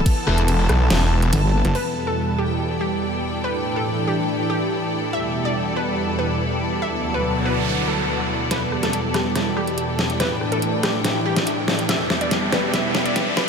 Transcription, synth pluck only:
1.75 B4
2.07 A4
2.38 G4
2.81 G4
3.44 B4
3.76 A4
4.07 G4
4.50 G4
5.13 E5
5.45 D5
5.76 B4
6.19 B4
6.82 E5
7.14 B4
7.45 B4
7.88 A4
8.51 B4
8.83 A4
9.14 G4
9.57 G4
10.20 B4
10.52 A4
10.83 G4
11.26 G4
11.89 E5
12.21 D5
12.52 B4
12.73 E5
13.05 D5
13.37 B4

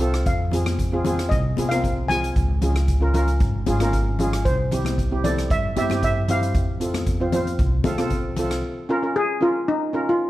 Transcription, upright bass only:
Already playing: C2
0.26 F2
1.31 C2
1.58 C2
2.36 C#2
3.41 G#1
3.67 G#1
4.46 C2
5.50 G2
5.77 G2
6.54 F2
7.59 C2

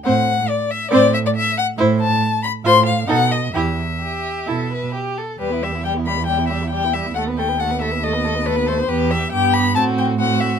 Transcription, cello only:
0.05 A2
0.91 A2
1.78 A2
2.64 A2
3.09 B2
3.54 E2
4.48 B2
5.40 E2
7.16 D#2
8.90 E2
9.34 G2
9.77 A2

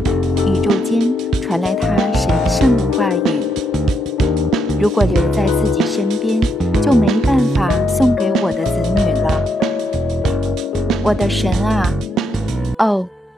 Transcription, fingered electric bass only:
0.06 F1
1.65 muted fingered electric bass stroke
1.82 A1
2.15 C2
2.29 A#1
2.61 C2
3.57 muted fingered electric bass stroke
3.74 D2
4.06 muted fingered electric bass stroke
4.20 D#2
4.52 muted fingered electric bass stroke
4.69 D2
5.01 A#1
5.16 C#2
6.60 F2
6.75 G#2
6.92 D#2
7.24 C#2
7.38 C#3
7.71 F#1
8.52 muted fingered electric bass stroke
8.66 A#1
8.97 G#1
9.29 F#1
9.94 E1
10.25 F#1
10.75 F#1
11.21 G#1
11.52 G#1
11.85 F#1
12.34 G#1
12.48 B1

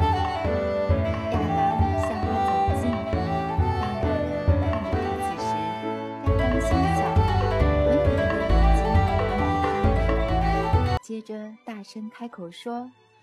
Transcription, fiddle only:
0.01 A4
0.15 F#4
0.26 F#4
0.35 E4
0.46 D4
0.90 C#4
1.04 E4
1.35 F#4
1.48 G4
1.71 A4
1.80 G4
2.15 F#4
2.24 G4
2.70 C#4
2.82 E4
3.05 E4
3.13 F#4
3.26 G4
3.48 A4
3.59 A4
4.03 D4
4.29 D4
4.49 C#4
4.62 E4
4.83 E4
4.93 F#4
5.02 F#4 G4
5.17 G4
5.31 B4
5.37 A4
6.28 C#4
6.40 E4
6.62 E4
6.72 F#4
6.84 G4
7.06 A4
7.16 A4
7.28 F#4
7.51 E4
7.61 D4
8.05 C#4
8.18 E4
8.39 E4
8.49 F#4
8.62 G4
8.84 A4
8.95 G4
9.07 E4
9.40 G4
9.83 C#4
9.97 E4
10.18 E4
10.28 F#4
10.41 G4
10.74 A4
10.85 F#4

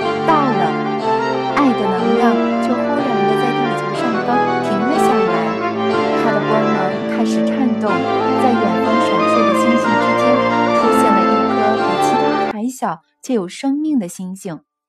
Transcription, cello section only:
0.05 D3
1.03 C3
2.01 A#2
3.00 D3
3.98 E2
4.96 A2
5.94 D3
6.91 A2
7.89 A2
8.86 A2
9.85 A#2
10.82 A2
11.80 D2

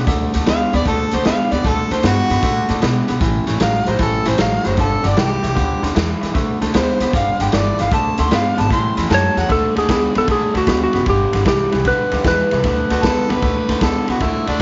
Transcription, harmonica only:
0.49 F5
0.75 D5
0.88 A4
1.14 C5
1.26 F5
1.52 D5
1.67 A4
1.93 C5
2.06 F#4
3.63 F5
3.88 C5
4.01 A4
4.28 C5
4.40 F5
4.66 C5
4.80 A4
5.07 D5
5.20 G4
6.76 C5
7.15 F5
7.41 G5
7.54 D5
7.81 F5
7.94 A5
8.20 C6
8.34 F5
8.60 A5
8.72 C6
9.11 A5
9.38 F#5
12.91 F#4
13.03 A4
13.31 B4
13.83 A4
14.10 F#4
14.22 E4
14.48 D4

